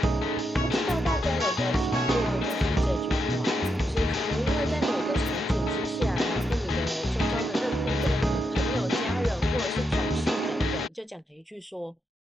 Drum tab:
HH |xxxxxxxxxxxxxxox|xxxxxxxxxxxxxxox|xxxxxxxxxxxxxxox|xxxxxxxxxxxxxxox|
SD |----o---oo-oo--o|----o---oo-oo--o|----o---oo-oo--o|----o---oo-oo--o|
BD |o--o--o---o----o|o-o---oo--o---o-|o--o--o---o----o|o-o---oo--o---o-|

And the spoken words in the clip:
不知道大家有没有听过，就是这句话，就是可能因为在某个场景之下，然后你的周遭的任何一个人，可能朋友、家人或者是同事等等，就讲了一句说